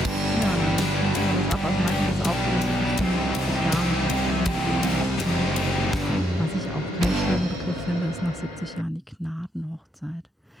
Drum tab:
CC |x-------|--------|---x----|
RD |-xxxxxxx|xxxxxxxx|--------|
SD |--o---o-|--o---o-|o-------|
BD |o---o---|o---o---|o--o----|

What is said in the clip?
Ja, und dann schließen wir das ab. Also meistens ist aufgelistet bis 75 Jahre mit der Kronjuwelenhochzeit. Mhm. Was ich auch keinen schönen Begriff finde, ist nach 70 Jahren die Gnadenhochzeit.